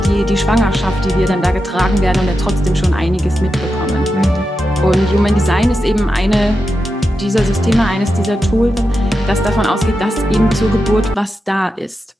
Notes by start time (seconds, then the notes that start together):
Already playing: D3 G3 A#3 G4
0.05 G1 A#4, kick, closed hi-hat
0.39 G1, closed hi-hat
0.57 closed hi-hat
0.74 G1, snare, closed hi-hat
1.10 G1, closed hi-hat
1.27 closed hi-hat
1.44 G1, kick, closed hi-hat
1.79 G1, snare, closed hi-hat
1.97 G1, closed hi-hat
2.14 G1, snare, closed hi-hat
2.49 G1, closed hi-hat
2.67 closed hi-hat
2.84 D2 F#3 F#4 A5, kick, closed hi-hat
3.19 D2, closed hi-hat
3.36 closed hi-hat
3.54 D2 A4, snare, closed hi-hat
3.89 D2, closed hi-hat
4.06 closed hi-hat
4.23 D2 D5, kick, closed hi-hat
4.58 D2 C5, closed hi-hat
4.76 D2, closed hi-hat
4.93 D2 A#4, snare, closed hi-hat
5.28 D2 A4, closed hi-hat
5.46 closed hi-hat
5.63 F1 C3 G3 F4 G4, kick, closed hi-hat
5.98 F1, closed hi-hat
6.16 closed hi-hat
6.32 F1, snare, closed hi-hat
6.68 F1, closed hi-hat
6.85 closed hi-hat
7.02 F1, kick, closed hi-hat
7.37 F1, snare, closed hi-hat
7.55 F2, closed hi-hat
7.72 F1, snare, closed hi-hat
8.07 F2, closed hi-hat
8.25 closed hi-hat
8.42 G1 D3 G3 A#3, kick, closed hi-hat
8.77 G1 A#3, closed hi-hat
8.94 closed hi-hat
9.12 G1 G3 A#4, snare, closed hi-hat
9.46 G1 G4, closed hi-hat
9.64 closed hi-hat
9.81 G1 A#3 A4, kick, closed hi-hat
10.16 G1 D4, closed hi-hat
10.34 G1 F4, closed hi-hat
10.51 G1 G3 G4, snare, closed hi-hat
10.86 G1 A#3, closed hi-hat
11.04 A4, closed hi-hat